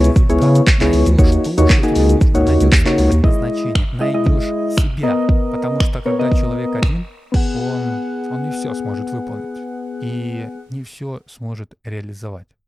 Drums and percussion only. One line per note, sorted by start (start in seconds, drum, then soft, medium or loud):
0.04 closed hi-hat medium
0.04 shaker medium
0.16 kick loud
0.16 shaker medium
0.30 closed hi-hat medium
0.30 shaker medium
0.42 open hi-hat medium
0.42 shaker soft
0.55 closed hi-hat medium
0.55 shaker medium
0.67 kick loud
0.67 clap loud
0.67 shaker medium
0.81 clap medium
0.81 closed hi-hat medium
0.81 shaker medium
0.93 open hi-hat medium
0.93 shaker medium
1.06 closed hi-hat medium
1.06 shaker medium
1.19 kick loud
1.19 shaker medium
1.32 closed hi-hat medium
1.32 shaker medium
1.44 open hi-hat medium
1.44 shaker medium
1.58 closed hi-hat medium
1.58 shaker medium
1.70 kick loud
1.70 clap loud
1.70 shaker medium
1.83 closed hi-hat soft
1.83 shaker soft
1.95 open hi-hat medium
1.95 shaker medium
2.09 closed hi-hat medium
2.09 shaker medium
2.21 kick loud
2.21 shaker medium
2.35 closed hi-hat medium
2.35 shaker medium
2.47 open hi-hat medium
2.47 shaker soft
2.60 closed hi-hat medium
2.60 shaker medium
2.72 kick loud
2.72 clap loud
2.72 shaker medium
2.86 clap medium
2.86 closed hi-hat medium
2.86 shaker medium
2.98 open hi-hat medium
2.98 shaker medium
3.12 closed hi-hat medium
3.12 shaker medium
3.24 kick loud
3.75 finger snap loud
3.75 kick loud
4.26 kick loud
4.77 finger snap loud
4.77 kick loud
5.29 kick loud
5.80 finger snap loud
5.80 kick loud
6.32 kick loud
6.83 finger snap loud
6.83 kick loud
7.34 kick medium
7.34 crash medium